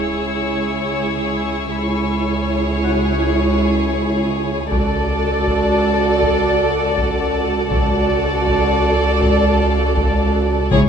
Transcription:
Already playing: C#2 E4 G#4 C#5 E5 C#6 E6, sub drop
1.71 C#2 E4 G#4 C#5 B5
2.35 F6
2.83 F#4 F#5
4.71 C#2 F#4 A4 D5 A5, taiko
5.48 F#5, taiko
6.23 taiko
6.97 taiko
7.71 C#2 F#4 A4 D5, taiko
8.47 taiko
9.11 F5
9.22 taiko
9.97 taiko
10.71 C#2 C#3 E4 G#4 C#5 C#6, taiko

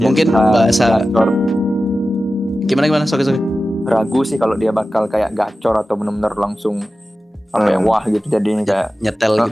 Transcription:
Already playing: G3 A#3 D4 F4 A#4
0.27 G3 A#3 D4 F4 A#4
1.17 G3 A#3 C4 D#4 A#4
3.29 F3 G#3 C4 D#4 G4
6.01 F3 G#3 C4 D4 G#4
7.84 F#3 G#3 B3 D#4 G#4

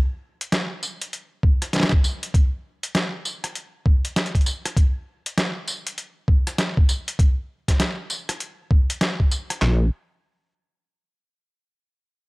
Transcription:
0.41 closed hi-hat
0.52 snare, closed hi-hat
0.83 tambourine
1.01 closed hi-hat
1.13 closed hi-hat
1.43 kick
1.62 cross-stick, closed hi-hat
1.73 snare, closed hi-hat
1.76 snare
1.80 snare
1.83 snare
1.89 kick, snare
2.04 tambourine
2.23 closed hi-hat
2.34 kick, closed hi-hat
2.83 closed hi-hat
2.95 snare, closed hi-hat
3.25 tambourine
3.44 cross-stick, closed hi-hat
3.55 closed hi-hat
3.86 kick
4.05 closed hi-hat
4.16 snare, closed hi-hat
4.26 closed hi-hat
4.35 kick, closed hi-hat
4.41 closed hi-hat
4.46 tambourine
4.66 cross-stick, closed hi-hat
4.77 kick, closed hi-hat
5.26 closed hi-hat
5.38 snare, closed hi-hat
5.67 tambourine
5.87 closed hi-hat
5.98 closed hi-hat
6.28 kick
6.47 cross-stick, closed hi-hat
6.58 snare, closed hi-hat
6.77 kick
6.89 tambourine
7.08 closed hi-hat
7.19 kick, closed hi-hat
7.68 kick, snare, closed hi-hat
7.80 snare, closed hi-hat
8.10 tambourine
8.29 cross-stick, closed hi-hat
8.40 closed hi-hat
8.71 kick
8.90 closed hi-hat
9.01 snare, closed hi-hat
9.20 kick
9.31 tambourine
9.50 cross-stick, closed hi-hat
9.62 A#1, snare, clap

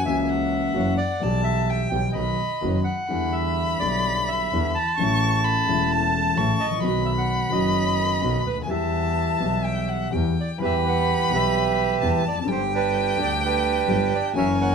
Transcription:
Already playing: G#5
0.03 C#2 C#3 E3 A#3 C#4 E5
0.07 F#4
0.29 F#5
0.74 F#1 F#2 E3 F#3 A#3 C#4 F#4
0.97 D5
1.20 B1 B2 E3 G3 B3 A5
1.24 G4
1.44 E5
1.70 G5
1.90 B1 B2 E3 G3 B3 G4 G5
2.13 B1 B2 D#3 F#3 B3 F#4 D#5
2.17 B5
2.61 F#1 F#2 D#3 F#3 B3 F#4
2.84 F#5
3.09 E2 D3 E3 G3 B3 B5
3.13 E4
3.32 E5
3.79 B1 B2 D3 G3 B3 D5
3.84 E4
4.28 E5
4.52 E2 D3 E3 G3 B3 E4
4.75 A5
4.97 A1 A2 C#3 E3 A3 E4 C#6
5.45 B5
5.66 E1 E2 C#3 E3 A3
5.70 E4
5.92 A5
6.36 A1 A2 C#3 E3 A3 E4 C#6
6.60 A1 D#5
6.66 G#1
6.71 A1
6.77 A#1 D#3
6.82 B1 B2 F#3 B3 F#4 B5
7.05 E5
7.18 F#5
7.49 F#1 F#2 D#3 F#3 B3 F#4 D#5
8.21 B1 B2 D#3 F#3 B3 F#4
8.46 D2 B4
8.51 C#2
8.58 D2 D#2
8.64 E3 G3 G#5
8.68 E2 E3 B3 G4 E5 A5
9.38 B1 B2 E3 G3 B3
9.42 G4
9.64 G5
9.88 F#5
10.11 E2 E3 G3 B3 G4 G5
10.40 D5
10.58 E2 E3 G3 B3 G4 B4 B5
10.62 G4 E5
10.86 B4 F#5
11.28 B1 B2 E3 G3 B3 G4
11.33 G4 B4 E5
12.01 E2 E3 G3 B3 G4 A5
12.25 F1 D5
12.31 E2
12.37 F2
12.41 F#2 D3
12.45 G1 G2 G3 B3 G4 G5
12.50 G4 C5
12.74 D4 G4 B4
13.16 D2 D3 G3 B3
13.20 G4 D5
13.44 D4 G4 B4
13.87 G1 G2 D3 G3 B3 G4
14.15 D5
14.33 F#1 F#2 E3 F#3 A#3 C#4 F#4 G#5
14.37 A#4 C#5 E5
14.61 A#4 C#5 F#5

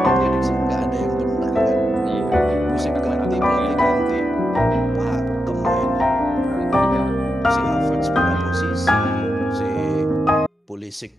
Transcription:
0.05 C2 C5 F#5 A5 C6
0.25 E4
0.43 B3
0.62 C4
0.81 B3
1.00 G3
1.18 B3
1.38 E4
1.56 B3 A4 C5 E5
1.76 E4
1.94 B3
2.13 G3
2.32 D2 F#4 B4 D5 F#5
2.52 D4
2.69 B3
2.87 C#4
3.07 B3
3.24 F#3
3.42 B3 D5 G5 B5 D6
3.61 D4
3.78 B3 B4 E5 G5 B5
3.99 E4
4.18 D4
4.38 F#3
4.55 A#1 A#4 E5 G5 A#5
4.75 C4
4.94 A#3
5.12 C4
5.30 A#3
5.48 F3
5.65 A#3 C5 F5 A5 C6
5.83 C4
6.00 A#3 A#4 E5 G5 A#5
6.20 D4
6.37 C4
6.57 F3
6.73 C2 D5 G5 A#5 D6
6.91 C4
7.09 A#3
7.28 C4
7.45 A#3 F5 A#5 D6 F6
7.64 D#3
7.81 A#3
7.99 C4
8.16 F2 G5 C6 D#6 G6
8.34 C4
8.52 A#3
8.70 C4
8.87 G#2 G#5 D6 F6 G#6
9.05 C4
9.23 A#3
9.41 C4
9.58 A#3
9.76 D#3
9.93 A#3
10.10 C4
10.27 A#3 D#5 G#5 C6 D#6

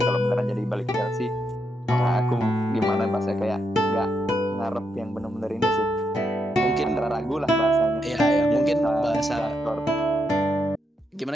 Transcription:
Already playing: B2 F#4
0.00 B4
0.89 G4
0.94 A4
1.88 B2 F#4
2.41 A2
2.82 G2 G4
3.76 A4
4.29 B4
5.62 A4
6.15 G3 B3 E4
6.56 D2 F#4
7.48 E4
8.20 D4
9.14 D4
9.37 D3
9.87 E4
10.29 G2 D4

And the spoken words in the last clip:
kalau beneran jadi balik Chelsea Oh. nah, aku gimana bahasa kayak nggak ngarep yang bener-bener ini sih mungkin antara ragu lah bahasanya iya ya, Dia mungkin bisa bahasa gacor. gimana